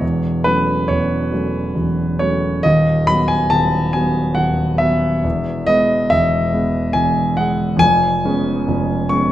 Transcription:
Already playing: C#5
0.01 E1 E2
0.44 F#3 A3 C#4 B4
0.88 E1 E2 C#5
1.32 F#3 A3 C#4
1.75 E1 E2
2.19 F#3 A3 C#4 C#5
2.63 D#1 D#2 D#5
3.07 F#3 B3 B5
3.28 G#5
3.50 D#1 D#2 A5
3.93 F#3 B3 G#5
4.35 D#1 D#2 F#5
4.78 F#3 B3 E5
5.24 E1 E2
5.67 G#3 B3 D#5
6.10 E1 E2 E5
6.54 G#3 B3
6.93 E1 E2 G#5
7.37 G#3 B3 F#5
7.77 F2 G#5
7.81 F1
8.25 G#3 B3 C#4
8.67 F1 F2
9.09 G#3 B3 C#4 C#6

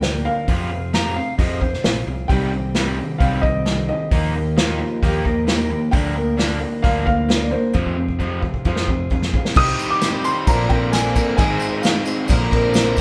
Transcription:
Already playing: D2 G5
0.02 D3 F3 A#3 D4 A#4, snare, open hi-hat
0.25 D3 A#3 D4 A#4 F5
0.47 F2 C3 F3 C4 F4 G#4, kick, open hi-hat
0.71 F2 C3
0.93 F2 C3 F3 C4 F4 G#4 A#5, snare, open hi-hat
1.16 F2 C3 F5
1.38 F2 C3 F3 C4 F4 G#4 D#5, kick, open hi-hat
1.61 F2 C3 C5, kick
1.73 snare
1.84 A#1 F2 C3 F3 C4 F4 G#4, snare, open hi-hat
2.07 C2 F2 C3
2.28 C2 C3 D#3 G3 C4 D#4 G4 G5, kick, open hi-hat
2.52 C3 D#3 C4 D#4 G4
2.74 C3 D#3 G3 C4 D#4 G4, snare, open hi-hat
2.98 C3 D#3
3.18 C2 C3 D#3 G3 C4 D#4 G4 F5, kick, open hi-hat
3.42 C3 D#3 D#5, kick
3.66 C3 D#3 G3 C4 D#4 G4, snare, open hi-hat
3.88 C3 D#3 C4 D#4 G4 D#5
4.11 D#2 D#3 F3 A#3 D#4 G4, kick, open hi-hat
4.34 D#3 A#3 D#4 G4
4.57 D#3 F3 A#3 D#4 F4 G4, snare, open hi-hat
4.79 D#3 A#3
5.02 D#2 D#3 F3 A#3 D#4 G4, kick, open hi-hat
5.25 D#3 A#3 A#4, kick
5.47 D#3 F3 A#3 D#4 G4 A#4, snare, open hi-hat
5.70 D#3 A#3
5.91 D2 D3 F3 A#3 D4 A#4 G5, kick, open hi-hat
6.15 D3 A#3 D4 A#4
6.38 D3 F3 A#3 D4 A#4, snare, open hi-hat
6.61 D3 A#3
6.82 D2 D3 F3 A#3 D4 A#4 F5, kick, open hi-hat
7.05 D3 A#3 F5, kick
7.29 D3 F3 A#3 D4 A#4, snare, open hi-hat
7.44 D5
7.51 D3 A#3 D4 A#4 C5
7.73 F2 C3 F3 C4 F4 G#4, kick
7.86 kick
7.97 F2 C3
8.08 kick
8.19 F2 C3 F3 C4 F4 G#4, kick
8.42 F2 C3, kick
8.54 kick
8.65 F2 C3 F3 C4 F4 G#4, kick
8.76 snare
8.88 F2 C3, kick
9.10 F2 C3 F3 C4 F4 G#4, kick
9.22 snare
9.34 F2 C3 C4 F4 G#4, kick
9.45 snare
9.55 C2 C3 D#3 G3 C4 D#4 G4 C5 D#5 D#6, kick, crash, tambourine
9.59 G4
9.79 ride, tambourine
9.90 D6
10.01 G3 C4 D#4 G4 C5 D#5, snare, ride, tambourine
10.24 C4 D#4 G4 C6, ride, tambourine
10.47 A#1 A#2 D3 F3 A#3 C4 D4 F4 A#4 C5 D5 A#5, kick, ride, tambourine
10.69 F3 C4 D4 A#4 G5, kick, ride
10.92 F4 A#4 C5 F5 G#5, snare, ride, tambourine
11.15 F3 C4 D4 A#4, kick, ride, tambourine
11.37 G#1 G#2 D#3 G#3 C4 D#4 G#4 C5 D#5 G#5, kick, ride, tambourine
11.41 D#4 G#4
11.60 ride, tambourine
11.81 G#3 C4 D#4 G#4 C5 D#5 F5, snare, ride, tambourine
12.05 G#3 C4 D#4 G#4, ride, tambourine
12.27 A#1 A#2 D3 F3 A#3 C4 D4 F4 A#4 C5 D5, kick, ride, tambourine
12.51 F3 C4 D4 A#4, kick, ride
12.74 F4 A#4 C5 D5, snare, ride, tambourine
12.96 D4 A#4, kick, tambourine

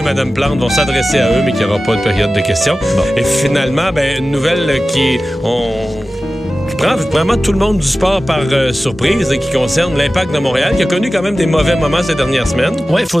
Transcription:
Already playing: C3 A#3 E4 A4
0.02 G2, cross-stick, snare
0.24 kick, snare
0.45 B1 B2 A3 D4 E4, kick, cross-stick, snare
0.66 G5, snare
0.88 F#5, snare
1.09 F#2 A3 D4 E4 E5, kick, snare
1.31 F#2 F#3, kick, cross-stick, snare
1.51 A3 D4 E4, snare
1.55 D5
1.73 D2 F#5, snare
1.95 D4 G4 B4, kick, snare
2.16 E2 E3 E5, kick, cross-stick, snare
2.38 snare
2.60 D5, snare
2.80 B1 C#4 G4 B4 C#5, kick, cross-stick, snare
3.02 A1 A3, kick, snare
3.23 C#2 C#4 G4 B4, snare
3.44 B1, cross-stick, snare
3.65 A1 C#4 B4, kick, snare
3.86 A1 A3 A4
4.34 C5
4.50 C#4 G#4 B4
4.72 E2 E3
4.77 C#5
4.92 E2 C#4 G#4 B4
4.97 A4
5.37 A1
5.58 G1 G2 F3 A#3 D4
6.06 A#4
6.21 E3 A#3 D#4
6.43 F#1 F#2
6.49 C5
6.66 C#2
6.86 E3 A#3 D#4
6.92 C#5
7.09 F#1 A#4
7.30 F1 F3 A3 E4 G4
7.94 A3 E4 G4
8.16 C2 C3
8.36 C2 A3 E4 G4
8.80 B1
9.01 E1 E3 B3 D4 G4
9.06 D5
9.23 C#5
9.65 G3 B3 C#4
9.86 A1 A2
9.91 B4
10.09 E2
10.28 G3 B3 C#4
10.33 A4
10.51 C#2 C#5
10.71 D2 D3 F#3 C#4 E4, kick, cross-stick, snare
10.94 snare
11.15 snare
11.36 F#3 C#4 E4, kick, snare
11.56 A1 A2, kick, cross-stick, snare
11.63 E5
11.78 A1 F#3 E4, snare
11.82 D5
12.02 snare
12.22 D2, kick, snare
12.44 E2 E3 G#3 D4 F4, kick, cross-stick, snare
12.50 C#5
12.66 snare
12.87 snare
12.91 B4

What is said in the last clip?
et. Mme Plante vont s'adresser à eux, mais qu'il n'y aura pas de période de questions. Bon. Et finalement, ben, une nouvelle qui, on, qui prend vraiment tout le monde du sport par euh, surprise et qui concerne l'impact de Montréal, qui a connu quand même des mauvais moments ces dernières semaines. Oui, il faut